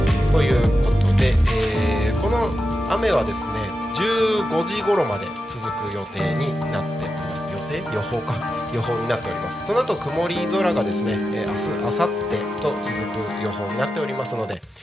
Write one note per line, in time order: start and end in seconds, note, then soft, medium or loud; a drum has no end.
0.00 0.46 G1 medium
0.00 0.47 C4 medium
0.00 0.47 D#4 medium
0.00 0.47 F4 medium
0.00 0.47 A#4 medium
0.00 1.71 A#4 medium
0.00 0.47 D5 medium
0.00 1.71 F5 medium
0.00 1.71 D6 medium
0.08 0.37 A4 loud
0.08 kick loud
0.08 clap loud
0.08 closed hi-hat medium
0.08 high woodblock medium
0.23 closed hi-hat soft
0.36 0.63 A#4 loud
0.36 open hi-hat medium
0.50 0.61 C2 loud
0.50 0.88 C4 medium
0.50 0.88 D#4 medium
0.50 0.88 F4 medium
0.50 0.89 A#4 medium
0.50 0.89 D5 medium
0.50 kick medium
0.50 closed hi-hat medium
0.64 1.15 A#4 loud
0.64 kick loud
0.64 closed hi-hat medium
0.78 0.89 G1 soft
0.78 closed hi-hat soft
0.91 1.29 G1 loud
0.91 open hi-hat loud
1.06 clap soft
1.06 closed hi-hat medium
1.19 kick loud
1.19 clap loud
1.19 closed hi-hat medium
1.34 1.44 D#2 loud
1.34 closed hi-hat soft
1.47 clap medium
1.47 open hi-hat medium
1.47 high woodblock medium
1.62 clap loud
1.62 closed hi-hat medium
1.74 6.16 A#3 medium
1.74 1.96 A#3 loud
1.74 6.15 A#3 medium
1.74 6.16 D4 medium
1.74 1.96 D4 medium
1.74 6.16 F4 medium
1.74 6.15 A4 medium
1.74 1.96 A4 loud
1.74 6.16 A4 medium
1.74 6.17 D5 medium
1.74 6.15 D6 medium
1.74 closed hi-hat soft
1.74 crash medium
1.74 impact medium
1.89 closed hi-hat soft
2.03 closed hi-hat medium
2.16 2.37 A#3 medium
2.16 2.38 D4 medium
2.16 2.38 A4 medium
2.16 closed hi-hat soft
2.30 closed hi-hat soft
2.45 closed hi-hat soft
2.58 3.00 A#3 medium
2.58 3.00 D4 medium
2.58 3.01 A4 medium
2.58 closed hi-hat medium
2.72 closed hi-hat soft
2.85 closed hi-hat soft
3.00 closed hi-hat soft
3.13 closed hi-hat medium
3.28 closed hi-hat soft
3.41 3.62 A#3 medium
3.41 3.63 D4 medium
3.41 3.63 A4 medium
3.41 closed hi-hat soft
3.56 closed hi-hat soft
3.69 closed hi-hat medium
3.83 muted clean electric guitar stroke soft
3.83 closed hi-hat soft
3.96 4.18 A#3 loud
3.96 4.18 D4 medium
3.96 4.18 A4 loud
3.96 closed hi-hat soft
4.11 closed hi-hat soft
4.25 closed hi-hat medium
4.38 4.60 A#3 medium
4.38 4.60 D4 medium
4.38 4.60 A4 medium
4.38 closed hi-hat soft
4.53 closed hi-hat soft
4.67 closed hi-hat soft
4.79 5.22 A#3 medium
4.79 5.22 D4 medium
4.79 5.23 A4 medium
4.79 closed hi-hat medium
4.95 closed hi-hat soft
5.08 closed hi-hat soft
5.23 closed hi-hat soft
5.36 closed hi-hat medium
5.51 closed hi-hat soft
5.63 5.85 A#3 medium
5.63 5.85 D4 medium
5.63 5.85 A4 medium
5.63 closed hi-hat soft
5.78 closed hi-hat soft
5.92 closed hi-hat medium
6.05 muted clean electric guitar stroke soft
6.05 closed hi-hat soft
6.18 10.32 D#3 medium
6.18 10.33 D#3 medium
6.18 10.32 A#3 medium
6.18 6.40 D4 loud
6.18 6.40 D#4 medium
6.18 6.40 G4 loud
6.18 10.33 G4 medium
6.18 10.32 D5 medium
6.18 10.33 D5 medium
6.18 12.54 G5 medium
6.18 closed hi-hat soft
6.34 closed hi-hat soft
6.47 closed hi-hat medium
6.61 6.82 D4 medium
6.61 6.82 D#4 medium
6.61 6.82 G4 medium
6.61 closed hi-hat soft
6.75 closed hi-hat soft
6.89 closed hi-hat soft
7.02 7.45 D4 medium
7.02 7.45 D#4 medium
7.02 7.45 G4 medium
7.02 closed hi-hat medium
7.17 closed hi-hat soft
7.30 closed hi-hat soft
7.45 closed hi-hat soft
7.58 closed hi-hat medium
7.72 closed hi-hat soft
7.85 8.07 D4 medium
7.85 8.07 D#4 medium
7.85 8.07 A#4 medium
7.85 closed hi-hat soft
8.00 closed hi-hat soft
8.13 closed hi-hat medium
8.28 muted clean electric guitar stroke soft
8.28 closed hi-hat soft
8.41 8.62 D4 loud
8.41 8.63 D#4 medium
8.41 8.63 G4 loud
8.41 closed hi-hat soft
8.56 closed hi-hat soft
8.69 closed hi-hat medium
8.83 9.04 D4 medium
8.83 9.04 D#4 medium
8.83 9.04 G4 medium
8.83 closed hi-hat soft
8.97 closed hi-hat soft
9.11 closed hi-hat soft
9.24 9.67 D4 medium
9.24 9.67 D#4 medium
9.24 9.67 G4 medium
9.24 closed hi-hat medium
9.39 closed hi-hat soft
9.53 closed hi-hat soft
9.67 closed hi-hat soft
9.81 closed hi-hat medium
9.95 closed hi-hat soft
10.07 10.29 D4 medium
10.07 10.29 D#4 medium
10.07 10.29 A#4 medium
10.07 closed hi-hat soft
10.23 closed hi-hat soft
10.35 14.54 F3 medium
10.35 14.54 G#3 medium
10.35 10.91 G#3 medium
10.35 14.54 G#3 medium
10.35 14.54 D#4 medium
10.35 10.91 D#4 medium
10.35 14.54 D#4 medium
10.35 10.91 F4 medium
10.35 14.54 F4 medium
10.35 10.92 G4 medium
10.35 14.54 C5 medium
10.35 14.54 G5 medium
10.35 closed hi-hat medium
10.51 closed hi-hat soft
10.64 11.76 G4 loud
10.64 closed hi-hat soft
10.78 closed hi-hat soft
10.92 closed hi-hat medium
11.05 11.26 G#3 medium
11.05 11.26 D#4 medium
11.05 11.27 F4 medium
11.05 11.27 G4 medium
11.05 closed hi-hat soft
11.19 closed hi-hat soft
11.34 closed hi-hat soft
11.47 11.89 G#3 medium
11.47 11.89 D#4 medium
11.47 11.89 F4 medium
11.47 11.89 G4 medium
11.47 closed hi-hat medium
11.62 closed hi-hat soft
11.75 12.58 G#4 loud
11.75 closed hi-hat soft
11.90 closed hi-hat soft
12.03 closed hi-hat medium
12.17 closed hi-hat soft
12.30 12.51 G#3 medium
12.30 12.51 D#4 medium
12.30 12.52 F4 medium
12.30 12.52 G4 medium
12.30 closed hi-hat soft
12.45 closed hi-hat soft
12.58 14.54 F5 medium
12.58 closed hi-hat medium
12.72 muted clean electric guitar stroke soft
12.72 closed hi-hat soft
12.85 13.07 G#3 loud
12.85 13.07 D#4 medium
12.85 13.07 F4 medium
12.85 13.07 A#4 loud
12.85 closed hi-hat soft
13.01 closed hi-hat soft
13.14 closed hi-hat medium
13.28 13.49 G#3 medium
13.28 13.49 D#4 medium
13.28 13.49 F4 medium
13.28 13.49 G4 medium
13.28 closed hi-hat soft
13.42 closed hi-hat soft
13.56 closed hi-hat soft
13.69 14.11 G#3 medium
13.69 14.11 D#4 medium
13.69 14.12 F4 medium
13.69 14.12 A#4 medium
13.69 closed hi-hat medium
13.84 closed hi-hat soft
13.97 closed hi-hat soft
14.12 closed hi-hat soft
14.25 closed hi-hat medium
14.39 closed hi-hat soft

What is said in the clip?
ということで、えーこの 雨はですね15時頃まで続く予定になっております。予定？予報か。予報になっております。その後曇り空がですね、えー明日明後日と続く予報になっておりますので、